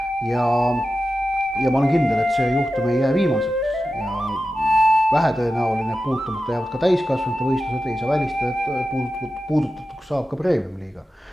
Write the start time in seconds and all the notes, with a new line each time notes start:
Already playing: G5
0.35 A5
0.84 G5
1.81 F5
2.73 C5
3.63 D5
3.74 E5
3.85 F5
3.93 G5
4.01 A5
4.08 B5
4.14 C6
4.20 D6
4.28 B5
4.36 C6
4.44 B5
4.54 A5
5.51 G5
5.81 A5
5.94 B5
6.04 C6
6.12 D6
6.18 E6
6.27 D6
6.34 C6
6.43 B5
6.52 A5
7.60 G5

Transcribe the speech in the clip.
ja, ja ma olen kindel, et see juhtum ei jää viimaseks ja vähetõenäoline, puutumata jäävad ka täiskasvanute võistlused, ei saa välistada, et puudut-, puudutatuks saab ka premium-liiga.